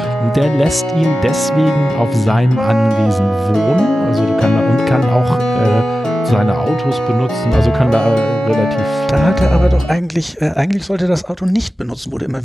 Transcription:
0.00 1.89 B2 medium
0.00 0.45 G#3 medium
0.00 0.42 B3 soft
0.42 1.07 F#3 medium
0.42 1.02 D#4 soft
0.66 2.51 F#4 medium
1.03 2.50 F#3 soft
1.03 2.30 C#4 medium
1.03 1.65 D#4 soft
1.28 2.51 B3 soft
1.67 2.51 D#4 soft
1.90 2.26 C#3 soft
2.26 2.52 B2 medium
2.51 4.99 A2 medium
2.56 3.08 C#4 medium
2.91 3.54 E4 soft
3.06 3.56 B3 medium
3.54 4.39 E3 medium
3.54 3.81 A3 medium
3.54 4.16 E4 medium
3.78 4.19 G#3 medium
3.78 4.40 C#4 soft
4.17 4.42 A3 medium
4.17 5.01 E4 soft
4.41 5.00 E3 medium
4.41 5.02 C#4 medium
4.41 5.01 C#4 medium
4.78 5.00 A4 medium
5.02 6.03 B2 medium
5.02 6.06 B3 medium
5.40 6.03 B3 soft
5.65 6.25 G#4 medium
6.04 6.29 E3 medium
6.04 6.30 A3 medium
6.04 6.66 B3 medium
6.28 7.53 B2 medium
6.28 6.90 B3 medium
6.66 7.29 D#4 soft
6.91 7.26 B3 medium
6.91 7.51 F#4 medium
7.28 7.51 F#3 medium
7.28 7.53 G#3 medium
7.28 7.51 D#4 soft
7.51 7.89 D2 medium
7.51 8.77 D3 medium
7.51 7.89 A3 medium
7.87 8.49 C#4 medium
7.92 8.16 F#4 medium
8.17 9.40 F#4 medium
8.49 9.16 A3 medium
8.49 8.76 D4 medium
8.74 9.77 C#4 medium
8.78 9.98 D3 medium
9.16 9.28 D2 medium
9.16 9.98 A3 soft
9.39 9.76 C2 medium
9.39 9.79 F#4 medium
9.80 9.98 F#4 medium

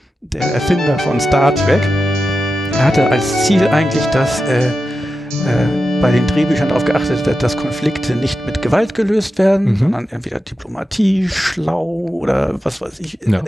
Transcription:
0.39 1.58 D3 medium
0.39 1.59 D3 soft
0.39 1.14 A3 soft
0.39 1.15 D4 soft
0.39 0.50 F#4 medium
0.39 0.48 F#5 medium
0.39 tambourine medium
0.60 0.79 G4 medium
0.60 0.78 G5 medium
0.78 0.98 A4 medium
0.78 0.86 A5 medium
0.98 1.19 G4 medium
0.98 1.06 G5 medium
0.98 tambourine soft
1.15 1.57 A3 soft
1.15 1.54 D4 soft
1.15 1.57 F#4 medium
1.15 1.56 F#5 medium
1.54 2.74 G2 soft
1.54 2.72 G2 medium
1.54 2.72 B3 soft
1.54 2.71 D4 soft
1.54 1.64 E5 medium
1.54 tambourine medium
1.58 1.76 E4 medium
1.76 2.74 D4 medium
1.76 2.70 D5 medium
2.15 tambourine soft
2.71 3.95 A2 medium
2.71 3.49 A3 soft
2.71 3.54 D4 soft
2.71 2.92 E4 medium
2.71 2.92 E5 medium
2.71 tambourine medium
2.93 3.14 F#4 medium
2.93 3.11 F#5 medium
3.12 3.34 G4 medium
3.12 3.20 G5 medium
3.32 3.53 F#4 medium
3.32 3.52 F#5 medium
3.32 tambourine soft
3.50 3.91 A3 soft
3.50 3.96 C#4 soft
3.50 3.94 E4 medium
3.50 3.94 E5 medium
3.92 5.07 D3 medium
3.92 5.30 D3 soft
3.92 4.35 A3 soft
3.92 4.37 D4 soft
3.92 4.40 E4 medium
3.92 4.39 E5 medium
3.92 tambourine medium
4.37 5.44 A3 soft
4.37 5.51 D4 soft
4.37 5.07 D4 medium
4.37 5.07 D5 medium
4.61 tambourine soft
5.30 8.62 D3 medium
5.30 9.22 D3 soft
5.30 8.64 D4 medium
5.30 8.63 D5 medium
5.30 tambourine medium
5.38 9.08 F#3 soft
5.45 8.78 A3 soft
5.52 8.85 D4 soft
5.59 8.92 A4 soft

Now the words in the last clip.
der Erfinder von Star Trek, hatte als Ziel eigentlich, dass äh, äh, bei den Drehbüchern darauf geachtet wird, dass Konflikte nicht mit Gewalt gelöst werden, mhm. sondern entweder Diplomatie, schlau oder was weiß ich, ja.